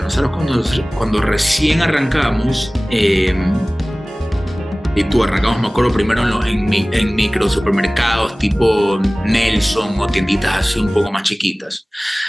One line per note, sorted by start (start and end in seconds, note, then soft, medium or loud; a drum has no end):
0.00 0.11 D#2 medium
0.00 0.12 D#3 loud
0.00 1.16 D#3 medium
0.00 0.13 G#3 medium
0.00 0.14 C#4 medium
0.00 1.16 C#4 medium
0.00 0.66 F4 loud
0.00 1.16 F4 medium
0.00 0.12 F4 medium
0.00 1.16 G#4 medium
0.00 0.13 G#4 medium
0.00 0.13 C#5 medium
0.00 closed hi-hat soft
0.12 0.40 F2 loud
0.12 0.59 D#3 medium
0.12 0.59 G#3 medium
0.12 0.59 C#4 medium
0.12 0.59 G#4 loud
0.12 muted clean electric guitar stroke soft
0.12 kick loud
0.12 closed hi-hat medium
0.28 muted clean electric guitar stroke medium
0.39 0.60 D#2 medium
0.39 0.60 F4 medium
0.39 0.54 G#4 medium
0.39 0.53 C#5 medium
0.39 open hi-hat medium
0.39 muted conga soft
0.39 high conga medium
0.53 muted clean electric guitar stroke medium
0.53 closed hi-hat medium
0.53 high conga medium
0.64 0.86 D#2 loud
0.64 1.11 D#3 medium
0.64 1.11 G#3 medium
0.64 1.12 C#4 medium
0.64 1.12 F4 loud
0.64 muted clean electric guitar stroke soft
0.64 kick loud
0.64 snare loud
0.64 closed hi-hat medium
0.64 muted conga soft
0.79 0.90 F4 medium
0.79 0.91 G#4 medium
0.79 0.91 C#5 medium
0.79 high conga medium
0.91 1.12 G1 medium
0.91 1.08 F4 medium
0.91 1.05 G#4 medium
0.91 1.05 C#5 medium
0.91 open hi-hat medium
0.91 muted conga soft
0.91 low conga medium
1.06 muted clean electric guitar stroke soft
1.06 closed hi-hat soft
1.17 1.48 G#1 loud
1.17 1.64 D#3 loud
1.17 3.25 G#3 medium
1.17 1.64 G#3 medium
1.17 3.25 C4 medium
1.17 1.64 C4 medium
1.17 1.38 D#4 medium
1.17 3.25 G4 medium
1.17 1.31 G4 loud
1.17 1.64 G4 loud
1.17 1.30 C5 loud
1.17 kick loud
1.17 closed hi-hat medium
1.17 muted conga soft
1.31 muted clean electric guitar stroke soft
1.31 high conga medium
1.42 muted clean electric guitar stroke soft
1.42 open hi-hat medium
1.42 muted conga soft
1.57 1.67 C2 medium
1.57 1.69 D#4 medium
1.57 1.69 G4 medium
1.57 1.69 C5 medium
1.57 closed hi-hat soft
1.70 1.90 G#2 loud
1.70 2.16 D#3 loud
1.70 2.16 G#3 medium
1.70 1.77 A#3 medium
1.70 2.17 A#4 loud
1.70 kick loud
1.70 snare loud
1.70 closed hi-hat medium
1.70 high conga medium
1.77 2.20 C4 medium
1.84 muted clean electric guitar stroke soft
1.84 high conga medium
1.84 low conga medium
1.96 2.16 D#4 medium
1.96 2.09 G4 medium
1.96 2.08 C5 loud
1.96 open hi-hat medium
2.09 2.20 G#1 loud
2.09 muted clean electric guitar stroke medium
2.09 snare soft
2.09 closed hi-hat soft
2.21 2.49 A#1 loud
2.21 2.68 D#3 medium
2.21 2.68 G#3 medium
2.21 2.68 C4 medium
2.21 2.68 G4 loud
2.21 kick loud
2.21 closed hi-hat medium
2.35 muted clean electric guitar stroke soft
2.47 2.69 G#1 medium
2.47 2.68 D#4 medium
2.47 2.61 G4 medium
2.47 2.60 C5 loud
2.47 open hi-hat medium
2.47 muted conga soft
2.47 high conga medium
2.61 muted clean electric guitar stroke soft
2.61 closed hi-hat medium
2.61 high conga medium
2.74 2.86 G#2 loud
2.74 2.88 D#5 medium
2.74 muted clean electric guitar stroke soft
2.74 kick loud
2.74 snare loud
2.74 closed hi-hat medium
2.87 2.99 D#4 medium
2.87 2.99 G4 medium
2.87 2.99 C5 loud
2.87 3.14 C5 medium
2.87 high conga medium
2.99 3.12 F2 medium
2.99 open hi-hat medium
2.99 muted conga soft
2.99 low conga medium
3.15 3.24 C#2 medium
3.15 3.40 G#4 medium
3.15 muted clean electric guitar stroke soft
3.15 closed hi-hat soft
3.26 3.58 D#2 loud
3.26 5.19 D#3 medium
3.26 3.73 D#3 medium
3.26 3.73 G#3 medium
3.26 5.19 C#4 medium
3.26 3.73 C#4 medium
3.26 3.35 D#4 medium
3.26 5.19 F4 medium
3.26 5.19 G#4 medium
3.26 muted clean electric guitar stroke soft
3.26 kick loud
3.26 closed hi-hat medium
3.34 3.77 F4 loud
3.40 3.52 F4 medium
3.40 3.52 G#4 medium
3.40 3.53 C#5 medium
3.40 high conga medium
3.52 3.69 F4 medium
3.52 3.65 G#4 medium
3.52 3.65 C#5 medium
3.52 open hi-hat medium
3.52 muted conga soft
3.66 3.77 D#2 loud
3.66 muted clean electric guitar stroke soft
3.66 closed hi-hat medium
3.78 4.26 D#3 medium
3.78 4.00 D#3 medium
3.78 4.26 G#3 medium
3.78 4.26 C#4 medium
3.78 3.87 G4 medium
3.78 muted clean electric guitar stroke soft
3.78 kick loud
3.78 snare loud
3.78 closed hi-hat medium
3.78 muted conga soft
3.78 high conga medium
3.88 4.30 G#4 loud
3.93 muted clean electric guitar stroke soft
3.93 high conga medium
3.93 low conga medium
4.05 4.20 F4 medium
4.05 4.19 G#4 medium
4.05 4.19 C#5 medium
4.05 open hi-hat medium
4.05 muted conga soft
4.20 4.29 D#2 medium
4.20 4.32 F4 medium
4.20 4.33 G#4 medium
4.20 4.33 C#5 medium
4.20 snare soft
4.20 closed hi-hat soft
4.32 4.59 F2 loud
4.32 4.78 D#3 medium
4.32 4.78 G#3 medium
4.32 4.78 C#4 medium
4.32 4.78 F4 loud
4.32 muted clean electric guitar stroke soft
4.32 kick loud
4.32 snare medium
4.46 muted clean electric guitar stroke medium
4.46 snare medium
4.58 4.78 D#2 loud
4.58 4.79 F4 medium
4.58 4.73 G#4 medium
4.58 4.72 C#5 medium
4.58 high conga medium
4.72 muted clean electric guitar stroke soft
4.72 high tom medium
4.72 high conga medium
4.84 5.05 D#2 medium
4.84 5.30 D#3 medium
4.84 5.30 G#3 medium
4.84 5.30 C#4 medium
4.84 5.31 F4 loud
4.84 muted clean electric guitar stroke soft
4.84 kick loud
4.84 mid tom medium
4.98 5.10 F4 medium
4.98 5.10 G#4 medium
4.98 5.11 C#5 medium
5.10 5.31 G1 medium
5.10 5.27 F4 medium
5.10 5.24 G#4 medium
5.10 5.23 C#5 medium
5.10 floor tom medium
5.10 muted conga soft
5.10 low conga medium
5.24 muted clean electric guitar stroke soft
5.24 floor tom medium
5.36 5.48 G#1 loud
5.36 6.05 D#3 medium
5.36 6.14 G#3 medium
5.36 6.06 G#3 medium
5.36 5.44 B3 medium
5.36 6.14 C4 medium
5.36 8.48 F4 medium
5.36 5.61 F4 medium
5.36 6.06 F4 loud
5.36 5.61 G#4 medium
5.36 5.62 C5 medium
5.36 kick loud
5.36 crash medium
5.36 muted conga soft
5.36 low conga medium
5.43 6.09 C4 medium
5.51 high conga medium
5.63 muted clean electric guitar stroke soft
5.63 open hi-hat medium
5.76 5.87 C2 medium
5.76 5.88 F4 medium
5.76 5.88 G#4 medium
5.76 5.89 C5 medium
5.76 closed hi-hat soft
5.89 6.09 D#2 medium
5.89 6.07 C4 medium
5.89 muted clean electric guitar stroke soft
5.89 kick loud
5.89 snare loud
5.89 closed hi-hat medium
5.89 muted conga soft
5.89 high conga medium
6.02 6.19 D#4 medium
6.02 muted clean electric guitar stroke soft
6.02 high conga medium
6.02 low conga medium
6.15 6.35 F#1 medium
6.15 6.61 C#3 medium
6.15 6.61 F#3 medium
6.15 7.45 F#3 medium
6.15 6.62 A#3 medium
6.15 6.31 C#4 medium
6.15 6.62 F4 medium
6.15 6.30 F4 medium
6.15 6.45 F#4 medium
6.15 7.45 A#4 medium
6.15 6.29 A#4 loud
6.15 open hi-hat medium
6.15 muted conga soft
6.30 6.40 C#4 medium
6.30 6.41 F4 soft
6.30 6.41 A#4 medium
6.30 snare soft
6.30 closed hi-hat soft
6.42 6.58 F4 medium
6.42 kick loud
6.42 closed hi-hat medium
6.55 6.65 F#1 medium
6.55 6.84 F#4 medium
6.55 muted clean electric guitar stroke soft
6.66 6.94 F#2 loud
6.66 6.79 C#3 medium
6.66 6.80 F#3 medium
6.66 6.80 A#3 medium
6.66 6.87 C#4 medium
6.66 6.82 F4 medium
6.66 6.81 F4 medium
6.66 6.81 A#4 medium
6.66 open hi-hat medium
6.66 muted conga soft
6.66 high conga medium
6.81 7.46 C#3 medium
6.81 7.46 F#3 medium
6.81 7.47 A#3 medium
6.81 7.47 G#4 medium
6.81 6.95 G#4 medium
6.81 muted clean electric guitar stroke medium
6.81 closed hi-hat soft
6.81 high conga medium
6.94 7.14 D#2 medium
6.94 7.11 A#4 loud
6.94 muted clean electric guitar stroke soft
6.94 kick loud
6.94 snare loud
6.94 closed hi-hat medium
7.08 7.36 G#4 medium
7.08 muted clean electric guitar stroke soft
7.19 7.40 C2 loud
7.19 7.40 C#4 medium
7.19 7.33 F4 medium
7.19 7.32 A#4 medium
7.19 open hi-hat medium
7.19 low conga medium
7.34 7.50 F#4 medium
7.34 muted clean electric guitar stroke soft
7.34 closed hi-hat soft
7.45 7.67 C#2 loud
7.45 8.50 C#3 medium
7.45 8.50 A#3 medium
7.45 7.66 D#4 medium
7.45 8.50 D#4 medium
7.45 7.60 F4 medium
7.45 7.59 A#4 medium
7.45 7.64 A#4 loud
7.45 kick loud
7.45 closed hi-hat medium
7.45 low conga medium
7.60 7.74 D#4 medium
7.60 muted clean electric guitar stroke soft
7.60 high conga medium
7.72 7.95 C#3 medium
7.72 7.96 F3 medium
7.72 7.96 A#3 medium
7.72 7.96 D#4 medium
7.72 8.23 F4 medium
7.72 muted clean electric guitar stroke soft
7.72 open hi-hat medium
7.72 muted conga soft
7.85 7.96 C#2 loud
7.85 7.97 D#4 medium
7.85 7.97 F4 medium
7.85 7.98 A#4 medium
7.85 closed hi-hat medium
7.97 8.51 C#3 medium
7.97 8.05 E3 medium
7.97 8.51 A#3 medium
7.97 8.51 D#4 medium
7.97 kick loud
7.97 snare loud
7.97 closed hi-hat medium
7.97 muted conga soft
7.97 high conga medium
8.04 8.54 F3 medium
8.11 8.22 C2 medium
8.11 muted clean electric guitar stroke soft
8.11 high conga medium
8.11 low conga medium
8.26 open hi-hat medium
8.26 muted conga soft
8.39 8.49 C#2 medium
8.39 muted clean electric guitar stroke soft
8.39 closed hi-hat soft
8.50 8.71 D#2 loud
8.50 9.55 D#3 medium
8.50 9.55 C#4 medium
8.50 9.55 G4 medium
8.50 8.94 A#4 medium
8.50 muted clean electric guitar stroke soft
8.50 kick loud
8.50 closed hi-hat medium
8.50 muted conga soft
8.65 muted clean electric guitar stroke soft
8.77 8.90 C#4 medium
8.77 8.89 G4 medium
8.77 8.88 A#4 loud
8.77 open hi-hat medium
8.77 muted conga soft
8.77 high conga medium
8.89 9.00 C#4 soft
8.89 9.01 G4 medium
8.89 9.30 G4 loud
8.89 9.01 A#4 medium
8.89 closed hi-hat soft
8.89 high conga medium
9.01 muted clean electric guitar stroke soft
9.01 kick loud
9.01 snare loud
9.01 closed hi-hat medium
9.15 9.27 F2 medium
9.15 9.55 C#3 medium
9.15 9.56 G3 medium
9.15 9.56 A#3 medium
9.15 9.27 C#4 medium
9.15 9.55 D#4 medium
9.15 9.27 G4 medium
9.15 9.28 A#4 medium
9.28 9.41 F1 loud
9.28 9.45 C#4 medium
9.28 9.59 F4 medium
9.28 9.42 G4 medium
9.28 9.42 C5 medium
9.28 open hi-hat medium
9.28 muted conga soft
9.28 low conga medium
9.42 9.53 G1 medium
9.42 muted clean electric guitar stroke medium
9.42 closed hi-hat soft
9.54 9.67 G#1 loud
9.54 10.24 C3 medium
9.54 10.25 F3 medium
9.54 10.25 G#3 medium
9.54 10.34 G#3 medium
9.54 10.34 C4 medium
9.54 9.79 D#4 medium
9.54 10.25 D#4 medium
9.54 9.83 D#4 medium
9.54 9.80 F4 medium
9.54 11.07 F4 medium
9.54 9.80 C5 medium
9.54 kick loud
9.54 closed hi-hat medium
9.54 muted conga soft
9.54 low conga medium
9.70 high conga medium
9.81 9.90 D#4 medium
9.81 muted clean electric guitar stroke soft
9.81 open hi-hat medium
9.94 10.05 C2 medium
9.94 10.05 D#4 medium
9.94 10.05 F4 medium
9.94 10.39 F4 loud
9.94 10.06 C5 medium
9.94 closed hi-hat soft
10.06 10.28 D#2 medium
10.06 muted clean electric guitar stroke soft
10.06 kick loud
10.06 closed hi-hat medium
10.06 muted conga soft
10.06 high conga medium
10.10 snare loud
10.21 muted clean electric guitar stroke soft
10.21 high conga medium
10.21 low conga medium
10.33 10.55 F#1 medium
10.33 10.80 C#3 medium
10.33 10.80 F#3 medium
10.33 11.07 F#3 medium
10.33 10.42 A3 medium
10.33 10.49 C#4 medium
10.33 10.81 F4 medium
10.33 10.48 F4 medium
10.33 10.53 F#4 medium
10.33 11.07 A#4 medium
10.33 10.47 A#4 medium
10.33 open hi-hat medium
10.41 10.84 A#3 medium
10.48 10.58 C#4 medium
10.48 10.60 F4 medium
10.48 10.60 A#4 medium
10.48 11.07 A#4 medium
10.48 snare soft
10.48 closed hi-hat soft
10.61 kick loud
10.61 closed hi-hat medium
10.74 10.85 F#1 loud
10.74 muted clean electric guitar stroke soft
10.86 11.07 F#2 loud
10.86 10.99 C#3 medium
10.86 10.99 F#3 medium
10.86 10.99 A#3 medium
10.86 11.07 C#4 medium
10.86 10.99 F4 medium
10.86 11.01 F4 medium
10.86 11.00 A#4 medium
10.86 open hi-hat medium
10.86 muted conga soft
10.86 high conga medium
11.00 11.07 C#3 medium
11.00 11.07 F#3 medium
11.00 11.07 A#3 medium
11.00 11.07 E4 medium
11.00 muted clean electric guitar stroke soft
11.00 closed hi-hat medium
11.00 high conga medium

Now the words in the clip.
Nosotros cuando, cuando recién arrancamos, eh, y tú arrancamos, me acuerdo, primero en, lo- en, mi- en micro supermercados tipo Nelson o tienditas así un poco más chiquitas.